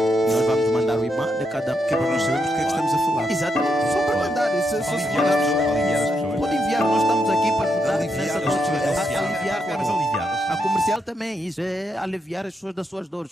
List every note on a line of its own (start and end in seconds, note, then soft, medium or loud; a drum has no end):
0.00 2.33 A2 medium
0.00 1.08 A4 medium
1.09 1.46 C5 medium
1.45 1.56 E5 medium
1.54 1.98 D5 medium
1.92 4.36 E3 medium
1.92 2.40 E5 medium
1.92 high woodblock soft
2.38 2.80 G5 medium
2.79 3.21 A5 medium
3.19 3.57 E5 medium
3.55 5.16 D3 medium
3.55 high woodblock medium
3.60 4.35 D5 medium
4.39 4.76 D5 medium
4.81 5.23 E5 medium
5.17 6.80 D3 medium
5.17 5.61 D5 medium
5.17 high woodblock medium
5.59 5.67 E5 medium
5.65 5.77 D5 medium
5.75 6.14 E5 medium
6.41 6.83 G5 medium
6.79 8.46 A2 medium
6.79 7.22 A5 medium
6.79 high woodblock medium
7.24 7.65 A5 medium
7.63 8.05 D5 medium
7.63 low woodblock soft
8.07 8.51 E5 medium
8.47 10.96 D3 medium
8.47 8.94 D5 medium
8.47 high woodblock medium
8.92 9.77 E5 medium
9.75 10.15 A5 medium
10.14 high woodblock medium
10.19 10.61 G5 medium
10.60 10.96 A5 medium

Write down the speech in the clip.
E nós vamos mandar o IBAN de cada um. Que é para nós sabermos do que é que estamos a falar. Exatamente, só para mandar. Isso, Para aliviar as mandar- pessoas. Para aliviar as pessoas. Pode é? enviar, nós estamos aqui para ajudar Aliviar nessa as pessoas. Aliviar, aliviar dor. aliviadas, sim. A comercial também é isso, é aliviar as pessoas das suas dores.